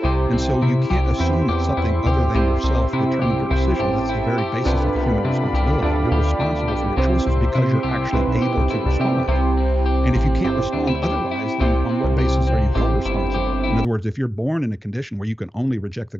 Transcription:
<<
  \new Staff \with { instrumentName = "Analog synth pad" } { \time 4/4 \key c \major \tempo 4 = 104 << { <c'' e'' c'''>1~ | <c'' e'' c'''>1 | <d'' f'' b''>1 | <c'' e'' c'''>1 |
r1 | r1 | } \\ { g'1~ | g'1~ | g'1~ | g'1 |
r1 | r1 | } >> }
  \new Staff \with { instrumentName = "Synth keys" } { \time 4/4 \key c \major << { r1 | r2 r8 a''8 g''16 e''8. | r1 | r2. <a' c''>16 <b' d''>16 <c'' e''>16 <e'' g''>16~ |
<e'' g''>16 r2. r8. | r1 | } \\ { <c' e' g' c''>4. r8 <c' e' g' c''>4. r8 | <c' e' g' c''>4. r8 <c' e' g' c''>4. r8 | <d' f' a' b'>4. r8 <d' f' a' d''>4. r8 | <c' d' e' g' c''>4. r8 <c' ees' e' g' b'>4. r8 |
<c' e' g' c''>4. r8 <c' e' g' c''>4. r8 | <c' e' g' c''>4. r8 <c' e' g' c''>4. r8 | } >> }
  \new Staff \with { instrumentName = "Clean electric guitar" } { \time 4/4 \key c \major <c g'>8 c'8 e'8 g'8 e'8 g'8 e'8 g'8 | <c g'>8 c'8 e'8 g'8 e'8 g'8 e'8 g'8 | <c g'>8 b8 d'8 g'8 d'8 g'8 d'8 g'8 | <c g'>8 c'8 e'8 g'8 e'8 g'8 e'8 g'8 |
<c g'>8 c'8 g'8 c'8 g'8 d'16 e'16 g'8 e'8 | <c g'>8 c'8 g'8 c'8 g'8 e'8 g'8 e'8 | }
  \new Staff \with { instrumentName = "Analog synth bass" } { \clef bass \time 4/4 \key c \major c,8 c,8 c8 c,8 e,8 e,8 e,8 d,8 | c,8 c,8 c8 c,8 c,8 a,,4 r8 | c,8 c,8 c8 c,8 d,8 d,8 d,8 b,,8 | c,8 c,8 c8 c,8 c,16 b,,16 r16 c,16 c,16 c,16 c8 |
c,4. a,,8 g,,8 d,4 r8 | c,8 r16 c,4~ c,16 a,,8 g,,4. | }
>>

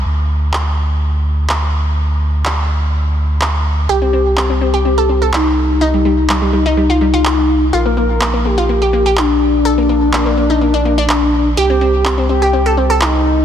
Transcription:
<<
  \new Staff \with { instrumentName = "Analog synth lead" } { \time 4/4 \key c \dorian \tempo 4 = 125 r1 | r1 | g'4. g'4. ees'4~ | ees'1 |
bes'4. g'4. d'4~ | d'1 | g'4. g'4. ees'4 | }
  \new Staff \with { instrumentName = "Synth pluck" } { \time 4/4 \key c \dorian r1 | r1 | g'16 c'16 c'16 r16 c'16 c'16 c'16 g'16 c'16 a'16 c'16 a'4 r16 | ees'16 g16 g16 r16 g16 g16 g16 ees'16 g16 f'16 g16 f'4 r16 |
f'16 bes16 bes16 r16 bes16 bes16 bes16 f'16 bes16 g'16 bes16 g'4 r16 | a'16 bes16 bes16 r16 bes16 bes16 bes16 ees'16 bes16 d'16 bes16 d'4 r16 | g'16 c'16 c'16 r16 c'16 c'16 c'16 g'16 c'16 a'16 c'16 a'4 r16 | }
  \new Staff \with { instrumentName = "Sub bass" } { \clef bass \time 4/4 \key c \dorian d,1~ | d,1 | c,1~ | c,1 |
bes,,1~ | bes,,1 | c,1 | }
  \new DrumStaff \with { instrumentName = "Drums" } \drummode { \time 4/4 r4 hc4 r4 hc4 | r4 hc4 r4 hc4 | r4 hc4 r4 hc4 | r4 hc4 r4 hc4 |
r4 hc4 r4 hc4 | r4 hc4 r4 hc4 | r4 hc4 r4 hc4 | }
>>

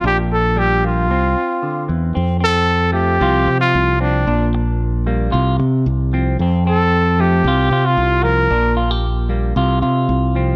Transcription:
<<
  \new Staff \with { instrumentName = "Trumpet" } { \time 4/4 \key f \major \tempo 4 = 113 g'8 a'8 g'8 f'2 r8 | r8 a'4 g'4~ g'16 f'8. d'8~ | d'8 r2. r8 | r8 a'4 g'4~ g'16 f'8. bes'8~ |
bes'8 r2. r8 | }
  \new Staff \with { instrumentName = "Clean electric guitar" } { \time 4/4 \key f \major << { d'4 d'8 bes8 c'2 | c'8 c'4 a8 <f c' f'>4. c'8 | d'4. bes8 f'8 r4 c'8 | c'8 c'4 a8 f'8 f'4. |
d'8 f'16 g'8. bes8 f'8 f'4 c'8 | } \\ { bes,4 g4 r4 d8 e8 | r4. f8 c4. f8 | bes,4. g8 c4. f8 | f,4. f8 c4. f8 |
bes,4. g8 c4. f8 | } >> }
  \new Staff \with { instrumentName = "Fingered electric bass" } { \clef bass \time 4/4 \key f \major bes,,2 c,8 r4 e,8 | f,2 c,8 c8 c,4 | bes,,2 c,8 c8 c,4 | f,2 c,8 c8 c,4 |
bes,,2 c,8 c8 c,4 | }
>>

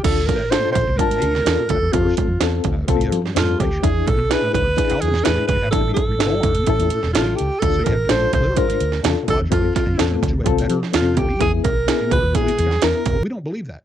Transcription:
<<
  \new Staff \with { instrumentName = "Alto saxophone" } { \time 4/4 \key d \minor \tempo 4 = 127 a'8 bes'8 c''8 c''8 bes'4. a'8 | f'8 f'4 r4. f'8 g'8 | gis'8 a'8 b'8 b'4 gis'8 b'8 b'8 | a'8 a'2~ a'8 f'8 g'8 |
a'8 bes'8 c''8 c''8 bes'4 r8 a'8 | f'8 f'4 r4. f'8 g'8 | gis'8 bes'4 b'8 gis'4 bes'4 | }
  \new Staff \with { instrumentName = "Reed electric piano" } { \time 4/4 \key d \minor <d' f' a'>8 r8 <d' f' a'>8 r8 <d' f' a''>8 r8 <d' f' a'>8 r8 | <c' f' a'>8 r8 <c' f' a'>8 r8 <c' f' a'>8 r8 <c' f' a'>8 r8 | <d' e' gis'>8 r8 <d' e' gis'>8 r8 <d' e' gis'>8 r8 <d' e' gis'>8 r8 | <d' e' a'>8 r8 <d' e' a'>8 r8 <cis' e' a'>8 r8 <cis' e' a'>8 r8 |
<d' f' a'>8 r8 <d' f' a'>8 r8 <d' f' c''>8 r8 <d' f' a'>8 r8 | <c' f' a'>8 r8 <c' f' a'>8 r8 <c' f' a'>8 r8 <c' f' a'>8 r8 | <b e' gis'>8 r8 <b e' gis'>8 r8 <b e' gis'>8 r8 <b e' bes'>8 r8 | }
  \new Staff \with { instrumentName = "Fingered electric bass" } { \clef bass \time 4/4 \key d \minor d,8 a,,8. r16 bes,,16 c,16 r8 d,8 e,16 r16 d,16 e,16 | f,8 r16 f,16 e,8 d,8 c,8 f8 f,8 d,8 | e,8 b,,8. r16 cis,16 d,16 r8 e,8 e,16 r16 fis,,16 gis,,16 | a,,8 r16 a,,16 g,,8 f,,8 a,,16 e,16 r16 e,,16 a,,8 cis,16 r16 |
d,8 a,,8 bes,,8 c,8 r8 d,8 e,16 r16 d,16 e,16 | f,8 r16 f,16 e,8 d,8 c,8 f8 f,8 d,8 | e,8 b,,8. r16 cis,16 ees,16 r8 e,8 e,16 r16 e,,16 fis,,16 | }
  \new DrumStaff \with { instrumentName = "Drums" } \drummode { \time 4/4 <cymc hh bd>8 <hh bd>8 <hh sn>8 <hh bd>8 <hh bd>16 hh16 hh16 sn16 <hh sn>8 <hh bd>8 | <hh bd>8 <hh bd>8 <hh sn>8 <hh bd>8 <hh bd>16 hh16 hh16 sn16 <hh sn>8 <hh bd>8 | <hh bd>8 <hh bd>8 <hh sn>8 <hh bd>8 <hh bd>16 hh16 hh16 sn16 <hh sn>8 <hh bd>8 | <hh bd>8 <hh bd>8 <hh sn>8 <hh bd>16 hh16 <hh bd>16 hh16 hh16 sn16 <hh sn>8 hh8 |
<hh bd>8 <hh bd>8 <hh sn>8 <hh bd>8 <hh bd>16 hh16 hh16 sn16 <hh sn>8 <hh bd>8 | <hh bd>8 <hh bd>8 <hh sn>8 <hh bd>8 <hh bd>16 hh16 hh16 sn16 <hh sn>8 <hh bd>8 | <hh bd>8 <hh bd>8 <hh sn>8 <hh bd>8 <hh bd>16 hh16 hh16 sn16 <hh sn>8 <hh bd>8 | }
>>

